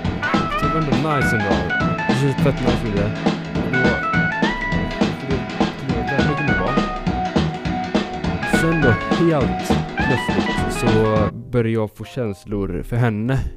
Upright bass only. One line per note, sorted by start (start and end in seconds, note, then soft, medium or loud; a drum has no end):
0.05 0.16 E1 medium
0.35 0.46 G#1 medium
0.52 muted upright bass stroke medium
0.82 0.88 A1 medium
0.92 1.03 G#1 medium
1.11 1.17 G#1 medium
1.22 1.33 A1 loud
1.40 muted upright bass stroke medium
1.51 1.62 C#2 loud
1.80 1.91 A1 loud
1.99 muted upright bass stroke medium
2.09 2.20 C#2 medium
2.28 2.35 F#1 medium
2.38 2.49 A1 loud
2.57 muted upright bass stroke medium
2.67 2.78 C#2 medium
3.15 3.22 C#2 loud
3.26 3.37 C#2 medium
3.44 3.51 C#2 medium
3.55 3.66 A1 loud
3.74 muted upright bass stroke medium
3.85 3.96 C#2 medium
4.03 muted upright bass stroke medium
4.13 4.25 A1 loud
4.32 muted upright bass stroke medium
4.43 4.54 C#2 medium
4.61 4.68 F#1 medium
4.72 4.83 E1 medium
4.91 muted upright bass stroke medium
5.02 5.13 G#1 medium
5.20 muted upright bass stroke medium
5.31 5.42 G#1 medium
5.50 5.56 A1 medium
5.60 5.71 G#1 medium
5.79 5.85 G#1 medium
5.89 6.01 B1 medium
6.20 6.31 D#2 loud
6.38 muted upright bass stroke medium
6.48 6.59 B1 loud
6.67 muted upright bass stroke medium
6.77 6.89 D#2 medium
6.96 7.02 A1 medium
7.07 7.18 B1 loud
7.25 muted upright bass stroke medium
7.36 7.47 D#2 medium
7.54 muted upright bass stroke medium
7.65 7.77 D#2 loud
7.83 7.90 E2 medium
7.94 8.05 D#2 loud
8.12 8.19 D#2 medium
8.24 8.35 E1 medium
8.41 muted upright bass stroke medium
8.53 8.64 G#1 medium
8.70 muted upright bass stroke medium
8.82 8.93 A1 loud
9.00 muted upright bass stroke medium
9.11 9.22 C#2 medium
9.30 9.36 F#1 medium
9.41 9.52 B1 medium
9.59 muted upright bass stroke medium
9.69 9.81 D#2 loud
9.88 muted upright bass stroke medium
9.99 10.11 D#2 loud
10.17 10.24 E2 medium
10.28 10.40 D#2 medium
10.47 10.54 D#2 medium
10.58 10.69 E1 medium
10.76 muted upright bass stroke medium
10.86 10.98 G#1 loud
11.05 muted upright bass stroke medium
11.16 11.27 E1 loud